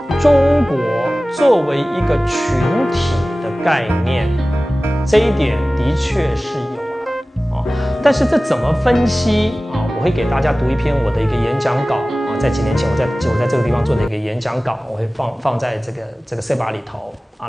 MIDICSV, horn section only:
0, 0, Header, 1, 2, 480
1, 0, Start_track
1, 0, Key_signature, -4, "minor"
1, 0, Tempo, 630915
1, 81, Time_signature, 4, 2, 24, 8
1, 10710, End_track
2, 0, Start_track
2, 0, Title_t, "Horn section"
2, 0, Program_c, 0, 61
2, 795, Note_on_c, 0, 63, 78
2, 797, Note_on_c, 0, 48, 68
2, 797, Note_on_c, 0, 58, 72
2, 908, Note_off_c, 0, 58, 0
2, 908, Note_off_c, 0, 63, 0
2, 909, Note_off_c, 0, 48, 0
2, 1035, Note_on_c, 0, 48, 93
2, 1035, Note_on_c, 0, 63, 95
2, 1037, Note_on_c, 0, 58, 81
2, 1119, Note_off_c, 0, 48, 0
2, 1119, Note_off_c, 0, 63, 0
2, 1121, Note_off_c, 0, 58, 0
2, 1517, Note_on_c, 0, 48, 64
2, 1517, Note_on_c, 0, 63, 68
2, 1519, Note_on_c, 0, 58, 59
2, 1628, Note_off_c, 0, 48, 0
2, 1628, Note_off_c, 0, 63, 0
2, 1629, Note_off_c, 0, 58, 0
2, 1758, Note_on_c, 0, 48, 74
2, 1759, Note_on_c, 0, 58, 72
2, 1759, Note_on_c, 0, 63, 91
2, 1912, Note_off_c, 0, 48, 0
2, 1912, Note_off_c, 0, 58, 0
2, 1912, Note_off_c, 0, 63, 0
2, 2717, Note_on_c, 0, 48, 63
2, 2717, Note_on_c, 0, 58, 64
2, 2717, Note_on_c, 0, 63, 75
2, 2828, Note_off_c, 0, 48, 0
2, 2828, Note_off_c, 0, 58, 0
2, 2828, Note_off_c, 0, 63, 0
2, 2956, Note_on_c, 0, 58, 85
2, 2956, Note_on_c, 0, 63, 95
2, 2957, Note_on_c, 0, 48, 89
2, 3039, Note_off_c, 0, 58, 0
2, 3040, Note_off_c, 0, 48, 0
2, 3040, Note_off_c, 0, 63, 0
2, 3432, Note_on_c, 0, 48, 71
2, 3432, Note_on_c, 0, 58, 61
2, 3433, Note_on_c, 0, 63, 73
2, 3545, Note_off_c, 0, 48, 0
2, 3545, Note_off_c, 0, 58, 0
2, 3546, Note_off_c, 0, 63, 0
2, 3674, Note_on_c, 0, 58, 75
2, 3674, Note_on_c, 0, 63, 81
2, 3675, Note_on_c, 0, 48, 69
2, 3829, Note_off_c, 0, 48, 0
2, 3829, Note_off_c, 0, 58, 0
2, 3829, Note_off_c, 0, 63, 0
2, 10710, End_track
0, 0, End_of_file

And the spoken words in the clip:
中国作为一个群体的概念，这一点的确是有了。啊，但是这怎么分析啊？我会给大家读一篇我的一个演讲稿啊，在几年前我在我在这个地方做的一个演讲稿，我会放放在这个这个 C 把里头啊。